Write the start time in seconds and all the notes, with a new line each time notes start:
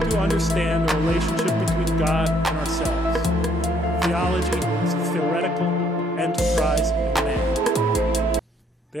Already playing: E4 E5
0.01 cross-stick
0.11 A1 E3 A3 C4, closed hi-hat
0.30 E4, cross-stick, closed hi-hat
0.50 E5, closed hi-hat
0.70 E5
0.89 E3, clap, closed hi-hat
1.09 A1 E4
1.28 E4, closed hi-hat
1.39 cross-stick, closed hi-hat
1.48 A2 E5, closed hi-hat
1.68 A1 E3, closed hi-hat
1.87 E4, closed hi-hat
2.06 E5, closed hi-hat
2.27 E5, closed hi-hat
2.46 E3, clap, closed hi-hat
2.66 E4, closed hi-hat
2.85 A1 E4, closed hi-hat
3.05 E5
3.15 cross-stick
3.24 D2 D3 F3 D4 F4 A4, closed hi-hat
3.44 F4, cross-stick, closed hi-hat
3.63 F5, closed hi-hat
3.83 F5
4.03 F3, clap, closed hi-hat
4.23 D2 F4
4.42 F4, closed hi-hat
4.53 cross-stick, closed hi-hat
4.62 A2 F5, closed hi-hat
4.81 F3
5.01 F4
5.21 F5
5.41 F5
5.60 F3
5.79 F4
5.99 F4
6.18 F5
6.38 A1 A3 C4 E4 C5, closed hi-hat, crash
6.58 E5, cross-stick, closed hi-hat
6.78 closed hi-hat
6.97 C5
7.16 A4, clap, closed hi-hat
7.36 A1 C5
7.56 G#4 A5, closed hi-hat
7.66 cross-stick, closed hi-hat
7.75 A2 B5, closed hi-hat
7.95 A1 C5, closed hi-hat
8.15 E5, closed hi-hat
8.34 closed hi-hat